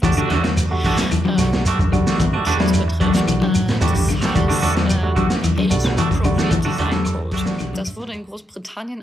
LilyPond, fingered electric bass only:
\new Staff \with { instrumentName = "Fingered electric bass" } { \clef bass \time 4/4 \key e \minor \tempo 4 = 111 e,16 r16 e,4 e16 r16 e,16 r16 b,,8 r16 e,8 e16~ | e16 r16 e,4~ e,16 e16 b,,16 r16 a,8 e,8 r8 | e,16 r16 e,4 e16 r16 e,16 r16 b,,8 r16 e,8 e16~ | e16 r16 e,4~ e,16 e16 b,,16 r16 a,8 e,8 r8 | }